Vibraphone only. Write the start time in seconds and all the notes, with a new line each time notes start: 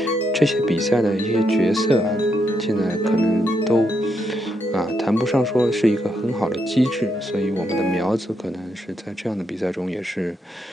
0.07 B4
0.21 D#5
0.49 G#4
0.78 B4
1.19 A4
1.49 E5
1.77 A4
1.92 D#5
2.19 G#4
2.48 A4
2.90 A4
3.18 E5
3.47 A4
3.62 D#5
3.89 G#4
4.18 A4
4.61 B4
4.89 E5
5.17 B4
5.31 D#5
5.60 G#4
5.87 B4
6.29 B4
6.57 E5
6.85 B4
6.99 D#5
7.27 G#4
7.56 B4
7.69 C#5